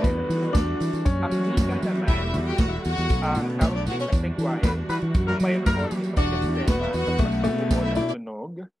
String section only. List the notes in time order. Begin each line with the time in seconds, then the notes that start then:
Already playing: D3
0.04 E3 G3 F#4
1.05 E3 G3 A#3 F#4
2.08 D3 F#4
3.10 C#3 A3 B3
4.11 E3 G3 D4 F#4
5.15 A#3
6.18 D3 F#4
7.19 C#3 A3 B3